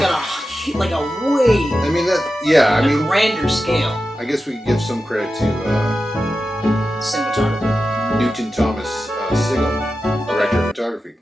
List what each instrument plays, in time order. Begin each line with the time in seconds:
Already playing: violin section C#6
0.00 bandoneon A5
0.50 double bass D2
0.74 double bass E2, nylon-string guitar B2 D3 G#3 B3 E4, violin section B5
0.99 bandoneon A4
1.46 double bass B1, nylon-string guitar B2 D3 G#3 B3 E4, bandoneon B4
1.70 double bass E2, nylon-string guitar B2 D3 G#3 B3 E4, bandoneon C#5
1.96 bandoneon C#5
2.08 bandoneon D5
2.44 double bass G1, bandoneon E5
2.57 bandoneon A4
2.68 double bass A1, nylon-string guitar E3 A3 C#4 F#4, violin section A5
3.18 violin section G#5
3.42 double bass E1, nylon-string guitar E3 A3 C#4 F#4, violin section A5
3.67 double bass A1, nylon-string guitar E3 A3 C#4 F#4, violin section B5
3.92 violin section A5
4.17 violin section F#5
4.66 double bass A1, nylon-string guitar E3 G#3 C#4 E4, string section A3 C#4 G#4, violin section A5
5.16 bandoneon E4 A4, violin section G#5
5.40 double bass E1, nylon-string guitar E3 G#3 C#4 E4, string section A3 C#4 G#4
5.64 double bass A1, nylon-string guitar E3 G#3 C#4 E4, string section A3 C#4 G#4, bandoneon G#4 B4
6.13 double bass E1, nylon-string guitar E3 G#3 C#4 E4, string section A3 C#4 G#4, bandoneon A4 C#5
6.39 double bass G1
6.63 double bass A1, nylon-string guitar F#3 A3 C#4 G#4, string section A3 F#4 G#4, bandoneon A4 C#5, violin section F#5
7.12 bandoneon C#5 F#5
7.36 double bass A1, nylon-string guitar F#3 A3 C#4 G#4, string section A3 F#4 G#4
7.60 double bass A1, nylon-string guitar F#3 A3 C#4 G#4, string section A3 F#4 G#4, bandoneon C#5 E5
8.09 double bass A1, nylon-string guitar F#3 A3 C#4 G#4, string section A3 F#4 G#4
8.58 double bass D2, nylon-string guitar D3 A3 C#4 F#4, string section C#4 D4 F#4, violin section A5
8.83 bandoneon G#4 B4
9.08 bandoneon A4 C#5
9.30 double bass A1, nylon-string guitar D3 A3 C#4 F#4, string section C#4 D4 F#4, bandoneon B4 D5
9.54 double bass D2, nylon-string guitar D3 A3 C#4 F#4, string section C#4 D4 F#4, bandoneon A4 D5
9.80 bandoneon D5 F#5
10.03 double bass A1, nylon-string guitar D3 A3 C#4 F#4, string section C#4 D4 F#4, bandoneon C#5 E5
10.27 bandoneon B4 D5
10.51 double bass E2, nylon-string guitar B2 E3 G#3 B3 F#4, string section G#3 E4 F#4, violin section B5